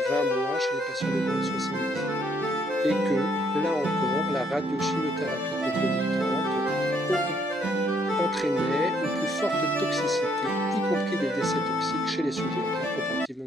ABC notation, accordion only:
X:1
M:2/4
L:1/16
Q:"Swing" 1/4=127
K:Am
V:1 name="Accordion"
B2 G2 B2 c2 | B2 A4 c2 | B A G2 A2 c2 | B2 A4 B2 |
A6 z2 | A A2 c d d2 e | e2 c2 A2 G2 | c2 d2 f d2 c |
B2 G2 A2 B2 | A A2 c d d2 e | e2 d2 B2 A2 | G G2 B d d c B |
A6 z2 | A A/2 A/2 A c d d2 e |]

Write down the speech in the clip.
20 mois chez les patients de moins de 70 ans. Et que, là encore, la radiochimiothérapie concomitante entraînait une plus forte toxicité, y compris des décès toxiques chez les sujets âgés comparativement